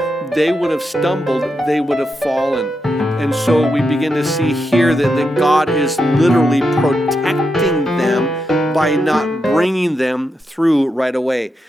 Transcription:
grand piano
Already playing: E3
0.00 C5
0.32 D5
0.48 E5
0.63 C5
0.94 D3 B4
1.26 C5
1.42 D5
1.59 F#5
1.91 E5
2.22 D5
2.37 C5
2.53 B4
2.84 C3 A4
3.00 A2
3.31 C5
3.47 B2 D5
3.63 E5
3.78 C3
4.11 D3
4.26 E3
4.41 C3
4.73 B2 D5
5.04 C3 C5
5.21 D3
5.36 F#3 B4
5.67 E3 A4
5.98 D3 G4
6.14 C3
6.29 B2 F#4
6.61 D3 F4
6.77 C3 G4
6.92 A4
7.08 G4
7.23 D3 F4
7.39 G4
7.54 E3 A4
7.86 F3
8.02 G3
8.18 E3
8.49 D#3 B4
8.81 E3
8.96 F#3
9.13 A3
9.44 G#3 C5

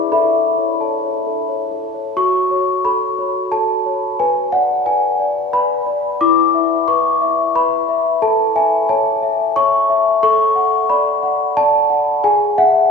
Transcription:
celesta
Already playing: E4 G#4 D5 B5
0.12 A4 E5 B5
0.35 A4
0.57 C#5
0.81 A4 C#5 A5
1.04 C#5
1.26 A4
1.49 C#5
1.71 A4
1.94 C#5
2.17 F#4 C#6
2.51 C#5
2.85 A4 B5
3.19 C#5
3.52 A4 A5
3.86 C#5
4.19 B4 G#5
4.52 D5 F#5
4.86 B4 G#5
5.20 D5
5.53 B4 B5
5.86 D5
6.21 E4 D6
6.54 E5
6.88 B4 C#6
7.21 E5
7.55 B4 B5
7.89 E5
8.22 A4 A5
8.55 E5 G#5
8.89 C#5 A5
9.23 E5
9.56 C#5 C#6
9.90 E5
10.23 A4 C#6
10.56 F#5
10.90 D5 B5
11.23 F#5
11.57 D5 A5
11.90 F#5
12.24 G#4 G#5
12.58 E5 F#5

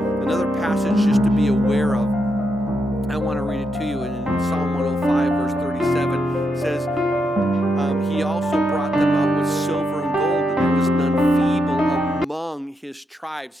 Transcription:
grand piano
Already playing: G2 A#3 C4 D4 D#4 G4 C5 D5 D#5
0.04 C5
0.27 C4 D5
0.57 D#5
0.67 G3
0.84 D5
0.89 G#3
1.11 C2
1.37 A#4
1.64 C5
1.90 D#5
2.13 F5
2.39 D#5
2.67 C2
2.92 A#4
3.21 C5
3.48 D#5
3.75 F5
4.01 D#5
4.26 F2 C4
4.54 G#4
4.79 C5
5.02 D4 D5
5.31 F5
5.56 D5
5.80 C3 F4
6.09 G#4
6.35 C5
6.62 D5
6.87 F5
6.97 F4
7.12 D5
7.36 G2
7.62 G4
7.89 A#4
8.15 D5
8.42 A5
8.52 D#4
8.69 D5
8.93 D3 D4
9.23 G4
9.49 A#4
9.74 D5
10.03 A5
10.14 G4
10.31 D5
10.57 F2 C4
10.86 G4
11.14 C5
11.18 D4
11.41 G5
11.68 A5
11.79 D#4
11.96 G5

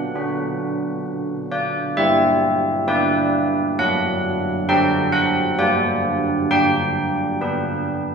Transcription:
church bells
Already playing: B3 D4 F#5
0.15 D4 F#4
1.52 D5
1.97 G3 E5
2.87 D4 B4 D5
3.79 F#3 F#5
4.69 D4 A4 G5
5.12 F#5
5.59 G3 D5
6.51 D4 G5
7.41 D4 B4

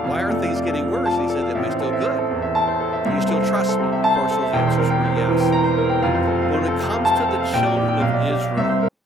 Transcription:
grand piano
0.03 F1 F2 F5
0.18 D5
0.30 A3 A4
0.43 F5
0.55 D5
0.68 A4
0.82 F3
0.94 F5
1.06 A5
1.18 D5
1.29 A4
1.42 F5
1.55 A1 E5
1.69 C5
1.80 C4 A4
1.93 E5
2.05 C5
2.19 A4
2.31 E2
2.42 E5
2.55 A5
2.68 C5
2.80 A4
2.93 E5
3.05 C2 E5
3.17 C5
3.29 C4 A4
3.42 E5
3.55 C5
3.69 A4
3.80 C3
3.92 E5
4.04 A5
4.15 C5
4.31 A4
4.42 E5
4.52 E1 E2 G5
4.67 C5
4.78 C4 A#4
4.90 G5
5.04 C5
5.17 A#4
5.28 E3
5.40 G5
5.52 A#5
5.64 C5
5.78 A#4
5.89 G5
6.02 F1 F2 F5
6.14 C5
6.27 C4 A4
6.42 F5
6.54 C5
6.68 A4
6.80 C3
6.93 F5
7.05 A5
7.16 C5
7.29 A4
7.40 F5
7.53 A#1 G5
7.64 D5
7.76 G4
7.88 G5
8.00 B1 F5
8.14 D5
8.29 G4
8.40 F5
8.57 C2 E5
8.69 C5
8.83 A#4

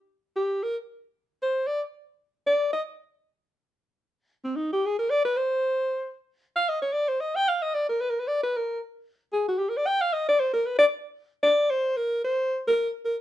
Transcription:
alto saxophone
0.36 G4
0.63 A#4
1.42 C5
1.67 D5
2.47 D5
2.73 D#5
4.44 C4
4.56 D#4
4.73 G4
4.86 G#4
4.99 A#4
5.10 D5
5.25 B4
5.37 C5
6.56 F5
6.69 D#5
6.82 C#5
6.93 D5
7.08 C5
7.21 D#5
7.36 G5
7.48 F5
7.62 D#5
7.74 D5
7.89 A#4
8.01 B4
8.10 A#4
8.19 B4
8.28 D5
8.43 B4
8.56 A#4
9.33 G#4
9.48 F#4
9.58 G4
9.69 A#4
9.77 D5
9.87 G5
10.01 F5
10.13 D#5
10.29 D5
10.40 C5
10.53 A#4
10.66 B4
10.79 D5
11.43 D5
11.70 C5
11.97 A#4
12.24 C5
12.68 A#4
13.05 A#4

